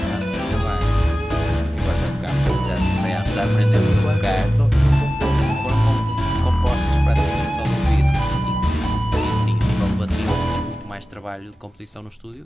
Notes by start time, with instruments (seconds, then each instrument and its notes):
Already playing: overdriven electric guitar A2 G3 C4 E4
0.02 upright bass F#2, lead electric guitar D5
0.21 lead electric guitar B4
0.33 upright bass D#2, overdriven electric guitar A2 G3 C4 E4
0.39 lead electric guitar G4
0.51 upright bass E1, lead electric guitar G#4
0.81 upright bass G#1, overdriven electric guitar E3 B3 D4 G#4
0.99 upright bass D2
1.30 upright bass G#1, honky-tonk piano E3 G#3 B3 D4 E4, overdriven electric guitar E3 B3 D4 G#4
1.49 upright bass D2
1.78 upright bass E1, overdriven electric guitar E3 B3 D4 G#4
1.97 upright bass B1
2.28 upright bass C#2, overdriven electric guitar E3 B3 D4 G#4
2.45 upright bass B1, honky-tonk piano F#3 A3 B3 D#4 F#4
2.50 lead electric guitar B5
2.66 lead electric guitar A#5
2.77 upright bass F#2, overdriven electric guitar B2 F#3 A3 D#4
2.81 lead electric guitar A5
2.96 upright bass G#2, lead electric guitar G5
3.15 lead electric guitar D5
3.25 upright bass B2, overdriven electric guitar B2 F#3 A3 D#4
3.31 lead electric guitar B4
3.42 upright bass A2
3.46 lead electric guitar B4
3.74 upright bass F#2, overdriven electric guitar B2 F#3 A3 D#4, honky-tonk piano F#3 A3 B3 D#4 F#4
3.93 upright bass G#2
4.23 upright bass G#1, overdriven electric guitar B2 F#3 A3 D#4
4.41 upright bass A1
4.72 upright bass C#2, overdriven electric guitar A2 G3 C#4 E4
4.89 upright bass G1, lead electric guitar A5
5.21 upright bass C#2, overdriven electric guitar A2 G3 C#4 E4, honky-tonk piano G3 A3 C#4 E4 G4, lead electric guitar B5
5.38 upright bass G1
5.42 lead electric guitar A5
5.69 upright bass A1, overdriven electric guitar A2 G3 C#4 E4, lead electric guitar B5
5.87 upright bass E2
6.18 upright bass F#1, overdriven electric guitar A2 G3 C#4 E4
6.22 lead electric guitar B5
6.35 upright bass E1
6.39 lead electric guitar B5
6.67 upright bass B1, overdriven electric guitar E3 B3 D4 G#4, lead electric guitar G#5
6.85 upright bass C#2
7.16 upright bass E2, overdriven electric guitar E3 B3 D4 G#4, honky-tonk piano G#3 B3 D4 E4 G#4
7.34 upright bass D2
7.65 upright bass B1, overdriven electric guitar E3 B3 D4 G#4
7.83 upright bass C#2, lead electric guitar G5
8.14 upright bass A1, overdriven electric guitar E3 B3 D4 G#4
8.19 lead electric guitar B5
8.31 upright bass B1
8.62 upright bass D#2, overdriven electric guitar B2 F#3 A3 D#4
8.81 upright bass A1, lead electric guitar B5
9.12 upright bass D#2, overdriven electric guitar B2 F#3 A3 D#4, honky-tonk piano A3 B3 D#4 F#4 A4
9.17 lead electric guitar B5
9.30 upright bass A1
9.61 upright bass B1, overdriven electric guitar B2 F#3 A3 D#4
9.78 upright bass F#2
10.09 upright bass D#2, overdriven electric guitar B2 F#3 A3 D#4
10.28 upright bass E1, overdriven electric guitar E3 B3 D4 G#4, honky-tonk piano G#3 B3 D4 E4 G#4, lead electric guitar B5